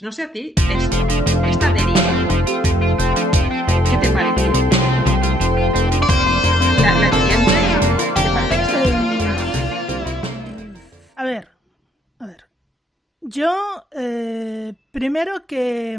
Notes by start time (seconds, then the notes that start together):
0.57 F1 F3 A3 C4 F4 A4 C5 F5 C6, kick, closed hi-hat
0.75 F3 A3 C4 F4
0.91 F1 F3, closed hi-hat
1.09 F3 A3 C4 D4, closed hi-hat
1.26 F1 F3, closed hi-hat
1.43 F3 A3 C4 F4
1.61 F1 F3 A3 C4 F4, closed hi-hat
1.78 F1 F3, closed hi-hat
1.95 F1 F3 A3 C4 F4, snare, closed hi-hat
2.12 F3 A3 C4 F4
2.30 F1 F3, closed hi-hat
2.47 F3 A3 C4 F4 G4, closed hi-hat
2.64 F1 F3 A3 C4 F4, kick, closed hi-hat
2.82 F4
2.99 F1 F3 A3 C4 G4, closed hi-hat
3.16 F3 A3 C4 D4, closed hi-hat
3.33 F1 F3 A3 C4 F4 G5, kick, closed hi-hat
3.51 F3 A3 C4 F4
3.68 F1 F3, closed hi-hat
3.85 F3 A3 C4 D4, closed hi-hat
4.02 C2 F3, closed hi-hat
4.19 F3 A3 C4 F4
4.37 C2 F3 A3 C4 F4, closed hi-hat
4.54 C2 F3, closed hi-hat
4.71 C2 F3 A3 C4 F4, snare, closed hi-hat
4.88 F3 A3 C4 F4
5.05 C2 F3, closed hi-hat, mid tom
5.23 F3 A3 C4 F4 G4, closed hi-hat
5.40 F1 F3 A3 C4 F4, closed hi-hat
5.57 F4
5.74 F1 F3 A3 C4 G4, closed hi-hat
5.92 F3 A3 C4 D4, closed hi-hat
6.02 D5 D6
6.09 F1 D3 F3 A#3 C4 D4 C5 F5 C6, kick, closed hi-hat
6.26 F3 A#3 C4 D4 F4
6.43 F1 D3 A#3, closed hi-hat
6.61 F3 A#3 C4 D4, closed hi-hat
6.78 F1 D3 A#3, closed hi-hat, mid tom
6.95 F3 A#3 C4 D4
7.12 F1 D3 F3 A#3 C4 D4 A4 A5, closed hi-hat
7.30 F1 A#3 C4, closed hi-hat
7.47 F1 D3 F3 A#3 C4 D4, snare, closed hi-hat
7.64 F3 A#3 C4 D4 F4
7.81 F1 D3 A#3, closed hi-hat
7.99 F3 A#3 C4 F4 A#4, closed hi-hat
8.16 F1 D3 F3 A#3 C4 D4 G4 G5, closed hi-hat
8.33 A#3 A#4
8.50 F1 D3 F3 A#3 C4 F4 F5, closed hi-hat
8.68 F3 A#3 C4 D4, closed hi-hat
8.85 F1 D3 F3 A#3 C4 D4, kick, closed hi-hat
9.02 F3 A#3 C4 D4 F4
9.19 F1 D3 A#3, closed hi-hat
9.37 F3 A#3 C4 D4, closed hi-hat
9.54 C2 D3 A#3, closed hi-hat, mid tom
9.71 F3 A#3 C4 D4
9.88 C2 D3 F3 A#3 C4 D4, closed hi-hat
9.99 E4 E5
10.06 C2 A#3 F4, closed hi-hat
10.23 C2 D3 F3 A#3 C4 D4, snare, closed hi-hat
10.40 F3 A#3 C4 D4 F4
10.57 F1 D3 A#3, closed hi-hat
10.75 F3 A#3 C4 D4 A#4, closed hi-hat
10.92 F2 D3 F3 A#3 C4 D4, closed hi-hat
11.09 A#3 A#4
11.26 F2 D3 F3 A#3 C4 F4 G4, closed hi-hat
11.44 A#3 C4, closed hi-hat